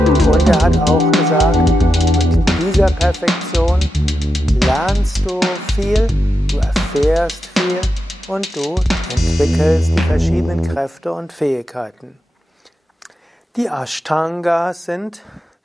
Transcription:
0.00 0.53 D2 medium
0.00 0.58 A3 medium
0.00 0.58 G4 medium
0.00 0.58 B4 medium
0.00 0.58 C5 medium
0.06 closed hi-hat soft
0.06 high tom medium
0.15 closed hi-hat soft
0.20 kick loud
0.20 open hi-hat medium
0.20 high tom medium
0.24 closed hi-hat medium
0.33 closed hi-hat soft
0.40 closed hi-hat medium
0.47 closed hi-hat medium
0.47 mid tom medium
0.53 closed hi-hat medium
0.60 0.78 E2 loud
0.60 2.72 E3 medium
0.60 2.72 D4 medium
0.60 2.72 G4 medium
0.60 2.72 F#5 medium
0.60 kick loud
0.60 closed hi-hat medium
0.73 closed hi-hat soft
0.87 0.96 E2 loud
0.87 closed hi-hat medium
1.00 closed hi-hat soft
1.13 snare loud
1.13 closed hi-hat medium
1.27 closed hi-hat soft
1.40 kick loud
1.40 closed hi-hat medium
1.54 1.71 E2 medium
1.54 closed hi-hat soft
1.67 kick loud
1.67 closed hi-hat medium
1.80 2.40 E2 loud
1.80 kick loud
1.80 closed hi-hat soft
1.94 closed hi-hat medium
2.01 closed hi-hat medium
2.07 closed hi-hat medium
2.14 closed hi-hat soft
2.21 closed hi-hat medium
2.34 kick loud
2.47 2.56 E2 loud
2.47 snare loud
2.47 closed hi-hat medium
2.61 closed hi-hat soft
2.74 2.92 D2 loud
2.74 kick loud
2.74 closed hi-hat medium
2.88 closed hi-hat soft
3.01 3.10 D2 loud
3.01 closed hi-hat medium
3.14 closed hi-hat soft
3.28 snare loud
3.28 closed hi-hat medium
3.41 closed hi-hat soft
3.55 kick loud
3.55 closed hi-hat medium
3.58 kick medium
3.61 kick medium
3.65 3.86 D2 medium
3.65 kick medium
3.68 kick soft
3.68 closed hi-hat soft
3.71 kick soft
3.75 kick soft
3.78 kick soft
3.78 closed hi-hat medium
3.95 4.54 D2 loud
3.95 closed hi-hat soft
4.08 closed hi-hat medium
4.22 closed hi-hat soft
4.35 closed hi-hat medium
4.48 kick loud
4.48 closed hi-hat soft
4.62 4.71 D2 loud
4.62 snare loud
4.62 closed hi-hat medium
4.75 closed hi-hat soft
4.88 5.06 G1 loud
4.88 kick loud
4.88 closed hi-hat medium
4.95 closed hi-hat soft
5.15 5.24 G1 medium
5.15 closed hi-hat medium
5.29 closed hi-hat soft
5.42 snare loud
5.42 closed hi-hat medium
5.55 closed hi-hat soft
5.69 kick loud
5.69 closed hi-hat medium
5.82 6.00 G1 medium
5.82 closed hi-hat soft
5.96 kick loud
5.96 closed hi-hat medium
6.09 6.69 G1 loud
6.09 kick loud
6.09 closed hi-hat soft
6.49 closed hi-hat medium
6.63 kick loud
6.63 closed hi-hat soft
6.76 6.85 G1 loud
6.76 snare loud
6.76 closed hi-hat medium
6.96 closed hi-hat soft
7.03 kick loud
7.03 closed hi-hat medium
7.16 closed hi-hat soft
7.30 closed hi-hat medium
7.43 closed hi-hat soft
7.56 snare loud
7.56 closed hi-hat medium
7.70 closed hi-hat soft
7.83 kick loud
7.83 closed hi-hat medium
7.97 closed hi-hat soft
8.10 closed hi-hat medium
8.23 closed hi-hat soft
8.43 closed hi-hat medium
8.50 closed hi-hat soft
8.52 closed hi-hat soft
8.55 closed hi-hat soft
8.57 closed hi-hat soft
8.59 closed hi-hat soft
8.61 closed hi-hat soft
8.63 closed hi-hat medium
8.77 kick loud
8.77 closed hi-hat soft
8.81 closed hi-hat soft
8.86 kick medium
8.86 closed hi-hat soft
8.90 snare loud
8.90 closed hi-hat soft
8.95 kick medium
8.95 closed hi-hat soft
9.04 closed hi-hat medium
9.10 closed hi-hat medium
9.17 10.74 E2 medium
9.17 kick loud
9.17 crash medium
9.97 snare medium
10.11 kick medium

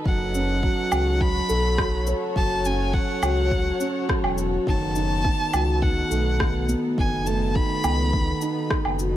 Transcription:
0.00 1.90 D#4 medium
0.00 9.16 A4 medium
0.00 0.96 B4 medium
0.05 0.69 F#1 loud
0.05 4.67 F#3 medium
0.05 0.33 F#3 medium
0.05 1.22 F#5 medium
0.05 kick loud
0.34 0.62 C#4 medium
0.34 shaker medium
0.63 0.90 F#3 loud
0.63 6.36 F#4 medium
0.63 kick loud
0.91 1.41 C#2 loud
0.91 1.19 F#4 medium
0.91 low woodblock medium
0.91 shaker medium
1.20 1.48 F#3 medium
1.20 2.07 B5 loud
1.20 kick loud
1.49 2.13 B1 medium
1.49 1.66 A4 loud
1.49 shaker medium
1.73 5.65 C#5 medium
1.78 2.06 F#3 medium
1.78 kick loud
1.78 cross-stick medium
2.07 2.35 C#5 medium
2.07 shaker medium
2.36 3.00 F#1 loud
2.36 2.63 F#3 medium
2.36 2.67 A5 loud
2.36 kick loud
2.65 2.92 C#4 medium
2.65 2.95 G#5 loud
2.65 shaker medium
2.93 3.21 F#3 medium
2.93 4.09 F#5 loud
2.93 kick loud
3.22 3.72 C#2 medium
3.22 3.50 F#4 loud
3.22 low woodblock medium
3.22 shaker medium
3.51 3.79 F#3 medium
3.51 kick loud
3.80 4.07 C#4 loud
3.80 shaker medium
4.09 4.36 F#3 medium
4.09 kick loud
4.09 cross-stick medium
4.23 4.58 E1 loud
4.23 low woodblock medium
4.38 4.66 F#4 medium
4.38 shaker medium
4.67 5.31 F#1 loud
4.67 4.94 D#3 loud
4.67 9.16 B3 medium
4.67 5.84 A5 loud
4.67 kick loud
4.95 5.12 D#4 loud
4.95 shaker medium
5.25 5.52 D#3 medium
5.25 9.16 D#4 medium
5.25 kick loud
5.53 6.03 C#2 loud
5.53 5.81 F#4 medium
5.53 low woodblock medium
5.53 shaker medium
5.82 6.10 D#3 medium
5.82 6.69 F#5 loud
5.82 kick loud
6.10 6.75 B1 medium
6.10 6.38 A3 medium
6.10 shaker medium
6.39 6.67 D#3 medium
6.39 kick loud
6.39 cross-stick medium
6.69 6.96 B3 loud
6.69 shaker medium
6.97 7.61 F#1 loud
6.97 7.25 D#3 medium
6.97 7.28 G#5 loud
6.97 kick loud
7.26 7.54 A3 loud
7.26 7.56 A5 medium
7.26 shaker medium
7.55 7.83 D#3 loud
7.55 8.70 B5 loud
7.55 kick loud
7.84 8.33 C#2 medium
7.84 8.12 B3 medium
7.84 low woodblock medium
7.84 shaker medium
8.13 8.40 D#3 loud
8.13 kick loud
8.41 8.58 D#4 loud
8.41 shaker medium
8.70 8.98 D#3 medium
8.70 kick loud
8.70 cross-stick medium
8.85 9.16 F#1 loud
8.85 low woodblock medium
8.99 9.16 F#4 medium
8.99 shaker medium

